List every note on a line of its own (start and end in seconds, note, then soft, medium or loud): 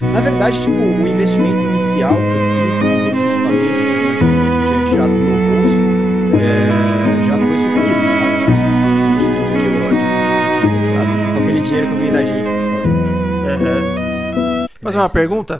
0.00 0.65 B1 soft
0.00 0.68 B3 medium
0.00 2.04 B3 medium
0.00 0.68 F#4 soft
0.00 2.03 B4 soft
0.00 2.04 D#5 medium
0.66 2.08 F#3 medium
0.66 1.34 B3 soft
0.66 1.34 D#4 soft
0.66 1.05 G#4 medium
1.03 1.40 A4 medium
1.38 2.05 B3 soft
1.38 2.05 D#4 soft
1.38 2.10 B4 medium
2.08 2.78 G#2 medium
2.08 3.12 G#3 medium
2.08 4.20 G#3 medium
2.08 4.16 D#4 medium
2.08 4.20 C5 medium
2.08 2.82 C5 medium
2.81 3.47 C4 soft
2.81 3.47 D#4 soft
2.81 3.47 G#4 soft
2.81 3.15 D#5 medium
3.13 3.51 C4 medium
3.13 3.50 C5 medium
3.50 4.22 C#4 medium
3.50 4.17 D#4 soft
3.50 4.23 G#4 medium
3.50 4.17 G#4 soft
3.50 4.17 C5 soft
4.20 4.89 E2 medium
4.20 6.34 B3 medium
4.20 4.91 B3 medium
4.20 6.34 E4 medium
4.20 8.48 B4 medium
4.20 4.94 B4 medium
4.91 6.31 F#3 medium
4.91 5.59 B3 soft
4.91 5.59 E4 soft
4.91 6.36 A4 medium
4.91 5.59 B4 medium
5.64 6.30 B3 soft
5.64 6.31 E4 soft
5.64 6.31 B4 medium
6.33 7.02 G#2 medium
6.33 7.42 G#3 medium
6.33 8.49 G#3 medium
6.33 6.71 G#4 medium
6.33 10.62 D#5 medium
6.70 7.06 E4 medium
7.05 7.73 B3 soft
7.05 7.73 D#4 soft
7.05 7.41 D#4 medium
7.05 7.73 G#4 medium
7.41 7.78 B3 medium
7.41 7.79 G#4 medium
7.76 8.44 B3 soft
7.76 8.50 C#4 loud
7.76 8.44 D#4 soft
7.76 8.50 E4 medium
7.76 8.44 G#4 soft
8.47 9.17 B1 medium
8.47 10.65 F#3 medium
8.47 9.57 B3 medium
8.47 8.85 D#4 medium
8.47 10.61 B4 medium
8.83 9.19 F#4 medium
9.19 9.87 B3 soft
9.19 9.87 D#4 soft
9.19 9.87 F#4 medium
9.19 9.93 G#4 medium
9.55 9.94 C#4 medium
9.91 10.60 B3 soft
9.91 10.60 D#4 soft
9.91 10.64 D#4 medium
9.91 10.60 F#4 soft
9.91 10.66 F#4 medium
10.62 11.34 G#2 medium
10.62 11.71 G#3 medium
10.62 12.85 G#3 medium
10.62 11.02 G#4 medium
10.62 12.84 C5 medium
10.62 12.80 D#5 medium
11.00 11.37 E4 medium
11.36 12.06 C4 soft
11.36 12.08 D#4 soft
11.36 12.06 D#4 soft
11.36 12.06 G#4 soft
11.72 12.12 C4 medium
12.08 12.84 G#3 medium
12.08 12.81 C4 soft
12.08 12.80 D#4 soft
12.08 12.46 G#4 soft
12.08 12.81 G#4 soft
12.45 12.85 C5 soft
12.83 13.58 E2 soft
12.83 14.35 F#3 medium
12.83 14.67 B3 medium
12.83 14.67 E4 medium
12.83 14.67 B4 medium
12.83 13.52 B4 soft
13.60 14.31 B3 soft
13.60 14.31 E4 soft
13.60 14.32 B4 soft
13.60 13.98 C#5 soft
13.96 14.34 D#5 soft
14.35 14.67 B3 soft
14.35 14.67 E4 soft
14.35 14.67 B4 soft
14.35 14.67 E5 medium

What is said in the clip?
Na verdade, tipo, o investimento inicial que eu fiz com todos os equipamentos e tudo mais que tipo, eu tinha tirado do meu bolso Aham. é, já foi suprido, saca? Tipo, de tudo que eu, Ótimo. que eu tinha comprado, com aquele dinheiro que eu ganhei da agência que eu falei, né? Aham. Fazer É uma isso, pergunta?